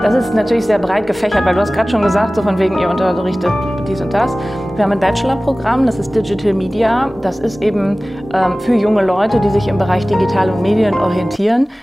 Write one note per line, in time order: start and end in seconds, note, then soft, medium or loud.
0.00 1.28 G#1 medium
0.00 0.09 F#3 soft
0.00 1.34 G#3 soft
0.00 1.34 A#3 medium
0.00 0.24 D#4 soft
0.00 0.44 A#4 medium
0.00 1.33 F5 medium
0.00 1.34 F#5 medium
0.00 1.33 G#5 medium
0.00 1.34 C6 medium
0.00 1.34 D6 medium
0.00 1.33 D#6 medium
0.00 1.34 F6 medium
0.00 1.34 F#6 medium
0.00 1.32 G#6 medium
0.00 1.33 C7 medium
0.09 0.37 F#3 soft
0.24 0.53 D#4 medium
0.44 0.72 A#4 soft
0.61 0.79 G#4 soft
0.79 1.07 A#4 soft
0.97 1.14 G#4 soft
1.15 1.32 A#4 medium
1.32 3.43 E2 medium
1.32 1.99 G#5 medium
1.32 1.99 D#6 medium
1.32 2.03 G#6 loud
1.50 1.78 D#4 medium
1.68 1.96 G#4 soft
1.87 2.15 B3 soft
2.03 2.32 F#3 soft
2.03 2.71 E5 medium
2.03 2.71 B5 medium
2.03 2.74 E6 loud
2.22 2.39 G#3 soft
2.40 2.68 F#3 soft
2.60 2.87 D#4 soft
2.75 3.04 G#4 soft
2.75 3.43 D#5 medium
2.75 3.42 A#5 medium
2.75 3.46 D#6 medium
2.95 3.22 B3 soft
3.13 3.40 D#4 soft
3.32 3.48 F#3 soft
3.46 5.03 C2 medium
3.46 4.20 D5 medium
3.46 4.20 A5 medium
3.46 4.23 D6 medium
3.65 3.95 D4 soft
3.84 4.15 G4 soft
4.04 4.36 A#3 soft
4.21 4.56 E3 soft
4.21 5.02 C5 medium
4.21 5.02 G5 medium
4.21 5.05 C6 medium
4.44 4.65 F3 soft
4.66 4.99 E3 soft
4.87 5.07 D4 soft
5.04 9.26 A#1 soft
5.04 8.82 A#4 soft
5.04 8.82 F5 medium
5.04 6.79 A#5 medium
5.29 5.63 C4 soft
5.50 5.84 G4 soft
5.71 6.05 A#3 soft
5.93 6.27 D3 soft
6.13 6.34 E3 soft
6.34 6.68 D3 soft
6.56 6.90 C4 soft
6.78 7.11 G4 soft
6.78 9.26 D5 soft
6.78 9.28 A#5 soft
6.84 8.41 C6 soft
6.84 9.30 G6 soft
6.99 7.32 A#3 soft
7.18 7.52 C4 soft
7.41 7.73 D3 soft
7.59 7.93 A#3 soft
7.81 8.14 D3 soft
8.01 8.35 C4 soft
8.23 8.56 G4 soft
8.42 8.65 F4 soft
8.42 9.26 C5 medium
8.42 9.29 C6 medium
8.65 9.00 G4 soft
8.86 9.08 F4 soft
9.10 9.31 G4 soft
9.29 11.36 C#2 medium
9.29 10.10 G#4 medium
9.29 10.13 G#5 medium
9.53 9.86 G#2 soft
9.74 10.06 F3 soft
9.93 10.25 G#3 soft
10.13 10.46 C4 medium
10.13 10.88 A#4 medium
10.13 10.92 A#5 medium
10.35 10.66 D#4 soft
10.54 10.85 F4 medium
10.76 11.05 D#4 medium
10.93 11.25 F4 medium
10.93 11.36 C5 medium
10.93 11.36 C6 medium
11.14 11.36 D#4 medium
11.33 11.36 F4 medium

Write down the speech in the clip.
Das ist natürlich sehr breit gefächert, weil du hast ja. gerade schon gesagt, so von wegen, ihr unterrichtet dies und das. Wir haben ein Bachelor-Programm, das ist mhm. Digital Media. Das ist eben ähm, für junge Leute, die sich im Bereich Digital und Medien orientieren.